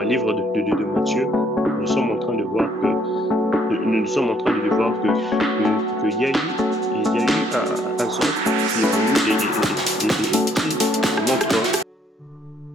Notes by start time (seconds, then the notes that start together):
Already playing: F#4 B4 E5 A5
0.03 shaker
0.16 shaker
0.26 shaker
0.49 shaker
0.63 shaker
0.72 snare, shaker
0.86 shaker
0.96 A3 C#4 F#4 A4, shaker
1.10 shaker
1.20 shaker
1.33 A3 C#4 F#4 B4
1.42 shaker
1.57 A3 C#4 F#4 C#5, shaker
1.66 snare
1.89 A3 C#4 F#4 A4, shaker
2.03 shaker
2.13 shaker
2.26 F#5
2.37 shaker
2.50 shaker
2.60 snare, shaker
2.73 shaker
2.83 A3 C#4 F#4 A4, shaker
2.97 shaker
3.07 shaker
3.30 A3 C#4 F#4 A4, shaker
3.44 shaker
3.53 A3 C#4 F#4 A4, snare, shaker
3.77 shaker
3.91 shaker
4.01 shaker
4.24 shaker
4.38 shaker
4.47 snare, shaker
4.61 shaker
4.71 A3 C#4 F#4 A4, shaker
4.85 shaker
4.94 shaker
5.08 A3 C#4 F#4 B4
5.18 shaker
5.32 A3 C#4 F#4 C#5, shaker
5.41 snare, shaker
5.65 A3 C#4 F#4 A4, shaker
5.79 shaker
5.88 shaker
6.11 shaker
6.26 shaker
6.35 snare, shaker
6.49 shaker
6.58 A3 C#4 F#4 A4, shaker
6.72 shaker
6.82 shaker
7.05 A3 C#4 F#4 A4, shaker
7.19 shaker
7.28 A3 C#4 F#4 A4, snare, shaker
7.52 shaker
7.66 shaker
7.76 noise sweep, shaker
7.99 shaker
8.12 shaker
8.22 snare, shaker
8.36 shaker
8.46 A3 C#4 F#4 A4, shaker
8.59 shaker
8.69 shaker
8.83 A3 C#4 F#4 B4, shaker
8.93 A3 C#4 F#4 A4, shaker
9.07 shaker
9.16 snare, shaker
9.30 A3 C#4 F#4 A4, shaker
9.39 shaker
9.53 shaker
9.63 kick, snare, closed hi-hat, riser
9.77 E5, snare, closed hi-hat
9.86 snare, closed hi-hat, open hi-hat
10.00 closed hi-hat
10.10 kick, snare, closed hi-hat
10.24 snare, closed hi-hat
10.33 A3 C#4 F#4 A4, closed hi-hat, open hi-hat
10.47 closed hi-hat
10.57 kick, snare, closed hi-hat
10.71 closed hi-hat
10.80 A3 C#4 F#4 A4, snare, closed hi-hat, open hi-hat
10.94 closed hi-hat
11.04 A3 C#4 F#4 A4, kick, snare, closed hi-hat
11.17 cross-stick
11.27 snare, closed hi-hat, open hi-hat
11.41 cross-stick, closed hi-hat
11.50 kick, snare, closed hi-hat
11.64 snare, closed hi-hat
11.73 cross-stick, closed hi-hat, open hi-hat